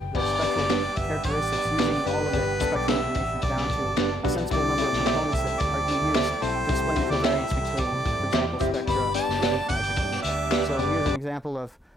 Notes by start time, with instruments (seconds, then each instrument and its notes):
Already playing: upright piano G5
0.01 fingered electric bass F#1
0.14 fingered electric bass G1, horn section G3 B3 D4 G4, tonewheel organ G3 B3 D4, upright piano B3 D4 G4, string section G4 G5, harmonica D5, kick, crash
0.41 upright piano B3 D4 G4, closed hi-hat
0.56 fingered electric bass F#1, snare
0.69 clean electric guitar D4 G4 B4, finger snap, snare, closed hi-hat
0.96 fingered electric bass G1, harmonica E5, kick, closed hi-hat
1.23 fingered electric bass A1, harmonica D5, kick, closed hi-hat
1.52 closed hi-hat
1.65 fingered electric bass A1
1.78 clean electric guitar D4 G4 B4, finger snap, snare, closed hi-hat
2.06 fingered electric bass F#1, upright piano B3 D4 G4, harmonica B4, closed hi-hat
2.32 fingered electric bass G1, upright piano B3 D4 G4, kick, closed hi-hat
2.60 upright piano B3 D4 A4, kick, closed hi-hat
2.75 fingered electric bass B1, harmonica D5
2.88 clean electric guitar D4 G4 B4, harmonica E5, finger snap, snare, closed hi-hat
3.15 fingered electric bass A1, kick, closed hi-hat
3.42 fingered electric bass B1, harmonica D5, kick, closed hi-hat
3.57 snare
3.70 string section A4 A5, kick, closed hi-hat
3.84 fingered electric bass G1
3.97 fingered electric bass F#1, clean electric guitar D4 G4 B4, finger snap, snare, closed hi-hat
4.24 fingered electric bass B1, upright piano B3 D4 F#4, clean electric guitar D4 G4 B4, kick, closed hi-hat
4.38 closed hi-hat
4.50 fingered electric bass C2, horn section A3 C4 E4 A4, upright piano C4 E4 G4, tonewheel organ C4 E4, string section G4 G5, harmonica D5, kick, closed hi-hat
4.78 upright piano C4 E4 G4, closed hi-hat
4.93 fingered electric bass B1, snare
5.05 clean electric guitar G4 C5 E5, finger snap, snare, closed hi-hat
5.32 fingered electric bass C2, harmonica E5, kick, closed hi-hat
5.47 closed hi-hat
5.60 fingered electric bass D2, harmonica D5, kick, closed hi-hat
5.88 closed hi-hat
6.01 fingered electric bass D2
6.14 clean electric guitar G4 C5 E5, finger snap, snare, closed hi-hat
6.41 fingered electric bass B1, upright piano C4 E4 A4, harmonica C5, closed hi-hat
6.68 fingered electric bass C2, upright piano C4 E4 G4, kick, closed hi-hat
6.96 upright piano C4 E4 F#4, kick, closed hi-hat
7.03 upright piano G4
7.10 fingered electric bass D2, harmonica D5, snare
7.24 clean electric guitar G4 C5 E5, harmonica E5, finger snap, snare, closed hi-hat
7.50 fingered electric bass C2, kick, closed hi-hat
7.65 closed hi-hat
7.77 harmonica D5, kick, closed hi-hat
7.92 fingered electric bass C3
8.06 fingered electric bass A2, kick, closed hi-hat
8.19 fingered electric bass G2
8.32 fingered electric bass E2, clean electric guitar G4 C5 E5, finger snap, snare, closed hi-hat
8.60 fingered electric bass F#1, upright piano C4 E4 G4, clean electric guitar G4 C5 E5, kick, closed hi-hat
8.74 closed hi-hat
8.87 fingered electric bass G1, upright piano B3 D4 G4, tonewheel organ B3 D4, string section D5 D6, harmonica B5, kick, closed hi-hat
9.14 upright piano B3 D4 G4, harmonica A5, closed hi-hat
9.29 fingered electric bass F#1, snare
9.42 clean electric guitar G4 B4 D5, finger snap, snare, closed hi-hat
9.69 fingered electric bass G1, harmonica G5, kick, closed hi-hat
9.83 closed hi-hat
9.96 fingered electric bass G2, horn section G3 B3 D4 G4, kick, closed hi-hat
10.11 snare
10.23 fingered electric bass D2, harmonica E5, closed hi-hat
10.51 clean electric guitar G4 B4 D5, finger snap, snare, closed hi-hat
10.78 fingered electric bass F#1, upright piano B3 D4 G4, harmonica D5, closed hi-hat
11.05 fingered electric bass G1, upright piano B3 D4 G4, kick, closed hi-hat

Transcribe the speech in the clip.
the spectral characteristics using all of the spectral information down to a sensible number of components that are you used to explain the covariance between, for example, spectra and leaf nitrogen. So here's an example of,